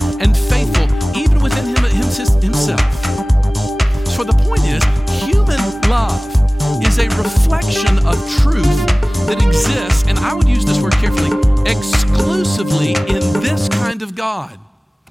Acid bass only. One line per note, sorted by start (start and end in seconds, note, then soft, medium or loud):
0.00 0.10 F2 medium
0.25 0.36 G2 medium
0.50 0.65 D3 loud
0.64 0.73 G#2 medium
0.75 0.83 G2 medium
0.89 0.93 G1 loud
1.01 1.12 F2 medium
1.15 1.18 G3 medium
1.26 1.38 G2 medium
1.40 1.46 G2 medium
1.52 1.63 G#2 medium
1.91 1.95 G1 loud
2.03 2.14 F2 medium
2.28 2.39 G2 medium
2.53 2.69 D3 loud
2.67 2.77 G#2 medium
2.79 2.86 G2 medium
2.93 2.96 G1 loud
3.04 3.16 F2 medium
3.18 3.22 G3 medium
3.30 3.41 G2 medium
3.43 3.50 G2 medium
3.55 3.66 G#2 medium
3.94 3.98 G1 loud
4.06 4.17 F2 medium
4.31 4.43 G2 medium
4.57 4.72 D3 loud
4.71 4.80 G#2 medium
4.82 4.90 G2 medium
4.96 5.00 G1 loud
5.08 5.19 F2 medium
5.21 5.25 G3 medium
5.33 5.44 G2 medium
5.47 5.53 G2 medium
5.58 5.70 G3 loud
5.98 6.04 G2 medium
6.09 6.17 F2 medium
6.35 6.46 G2 medium
6.60 6.75 D3 loud
6.74 6.84 G#2 medium
6.86 6.93 G2 medium
6.99 7.03 G1 loud
7.11 7.22 F2 medium
7.25 7.29 G3 medium
7.36 7.48 G2 medium
7.50 7.57 G2 medium
7.62 7.73 G#2 medium
8.01 8.14 G1 loud
8.13 8.20 G2 medium
8.38 8.49 G2 medium
8.64 8.79 D3 loud
8.77 8.87 G#2 medium
8.89 8.97 G2 medium
9.03 9.07 G1 loud
9.14 9.26 F2 medium
9.28 9.32 G3 medium
9.40 9.51 G2 medium
9.54 9.60 G2 medium
9.65 9.77 G#2 medium
10.04 10.18 G1 loud
10.16 10.24 G2 medium
10.41 10.53 G2 medium
10.67 10.82 D3 loud
10.81 10.90 G#2 medium
10.92 11.00 G2 medium
11.06 11.10 G1 loud
11.18 11.29 F2 medium
11.31 11.35 G3 medium
11.43 11.54 G2 medium
11.57 11.63 G2 medium
11.69 11.80 G#2 medium
12.08 12.21 G1 loud
12.19 12.27 G2 medium
12.45 12.56 G2 medium
12.70 12.86 D3 loud
12.84 12.94 G#2 medium
12.96 13.03 G2 medium
13.10 13.13 G1 loud
13.21 13.33 F2 medium
13.35 13.39 G3 medium
13.47 13.58 G2 medium
13.60 13.67 G2 medium
13.72 13.83 G#2 medium